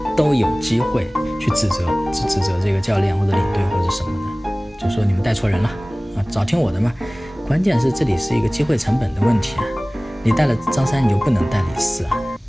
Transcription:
upright piano
0.05 A3 C4 D#4 A4 A5
0.24 G#4 G#5
0.43 D#2 D#3 A4 A5
0.80 A3 C4 D#4 B4 B5
1.15 D#2 D#3 C5 C6
1.50 A3 C4 D#4 D5 D6
1.71 C5 C6
1.87 D#2 D#3 A#4 A#5
2.06 G4 G5
2.23 G3 D#4 G4 G5
2.41 A#4 A#5
2.59 A#1 A#2
2.95 G3 D#4 G4 G5
3.32 G#1 G#2 A#4 A#5
3.53 G#4 G#5
3.70 G#3 C4 D#4 A#4 A#5
3.89 C5 C6
4.06 D#2 D#3
4.44 G#3 C4 D#4 G#4 G#5
4.81 A#1 A#2 F4 F5
5.18 F3 A#3 D4
5.53 F1 F2
5.90 F3 A#3 D4
6.26 A#1 A#2
6.64 F3 A#3 D4
7.00 F1 F2
7.36 F3 A#3 D4
7.72 D#2 D#3 A#4 A#5
7.92 G4 G5
8.11 G3 A#3 D#4 G4 G5
8.30 A#4 A#5
8.48 A#1 A#2
8.86 G3 A#3 D#4 G4 G5
9.21 C2 C3 A#4 A#5
9.58 G3 C4 E4 C5 C6
9.77 D5 D6
9.94 G1 G2
10.31 E2 E3 C5 C6
10.67 F2 F3 C5 C6
10.86 G#4 G#5
11.03 G#3 C4 F4 G#4 G#5
11.21 C5 C6
11.40 C2 C3
11.76 G#3 C4 F4 G#4 G#5
12.11 A#1 A#2 C5 C6

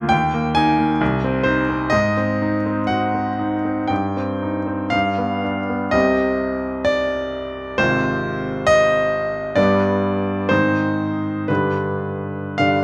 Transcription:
grand piano
Already playing: D2 A#3 F4 G#5
0.09 D#2 G5
0.34 A#3
0.55 D#4 G#5
0.78 A#3
1.01 C2
1.24 C4
1.44 D#4 C5
1.69 C4
1.90 G#2 D#5
2.17 C4
2.42 D#4
2.66 C4
2.87 F#4 F#5
3.14 C4
3.39 D#4
3.65 C4
3.88 G2 G5
4.17 C4
4.42 D#4
4.67 C4
4.90 G2 F5
5.18 B3
5.44 D4
5.70 B3
5.91 C2 C3 C4 G4 D#5
6.85 D5
7.78 G#1 C3 C4 F4 C5
8.67 D#5
9.56 G2 G3 B3 D4 D5
10.49 G#2 D#3 C4 D#4 C5
11.48 G2 D3 D4 G4 B4
12.58 G2 D3 D4 G4 F5

